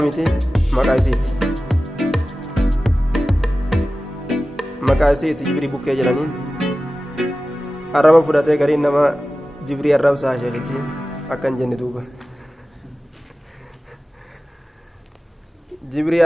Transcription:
Already playing: C#3 F#3 B3 E4
0.12 shaker, maracas
0.25 B1 F#3 B3 C#4 A4 C#5, kick, cross-stick, closed hi-hat, maracas, shaker
0.41 maracas, shaker
0.55 E1 D3 G3 B3 E4, kick, crash, shaker
0.70 shaker
0.83 G3 B3 D4 E4, cross-stick, shaker
0.98 F#1, kick, shaker
1.13 cross-stick, shaker
1.27 shaker
1.41 E1 G3 B3 D4 E4, cross-stick, shaker
1.56 shaker
1.71 kick, shaker
1.85 shaker
1.99 G3 B3 D4 E4, shaker
2.14 kick, cross-stick, shaker
2.28 shaker
2.42 shaker
2.56 E1 G3 B3 D4 E4, shaker
2.72 shaker
2.86 E1, kick
3.14 G3 B3 D4 E4, cross-stick
3.29 F#1, kick
3.44 cross-stick
3.72 E1 G3 B3 D4 E4, kick, cross-stick
4.29 G3 B3 D4 E4
4.59 cross-stick
4.87 E1 G3 B3 D4 G4, kick, cross-stick
5.17 C#3 F#3 F#4
5.45 F#3 B3 C#4 F#4
6.02 F#3 B3 C#4 F#4
6.60 F#3 B3 C#4 A4
7.18 F#3 B3 C#4 F#4
9.78 D3 G3 B3 E4

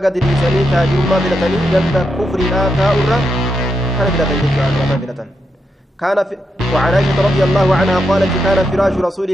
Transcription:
0.22 C#1 C#2
1.06 F#1 F#2
1.55 E1 E2
1.89 C#1 C#2
2.40 B1 B2
2.74 C#1 C#2
3.24 B1 B2
4.07 E1 E2
4.42 C#1 C#2
6.60 B1 B2
6.94 C#1 C#2
7.79 F#1 F#2
8.28 E1 E2
8.62 C#1 C#2

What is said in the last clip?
gadi dhiisanii taajirummaa filatanii ganda kufriidhaa taa'urra kana filatan jechuu akiraatan filatan كان في وعن عائشة رضي الله عنها قالت كان فراش رسول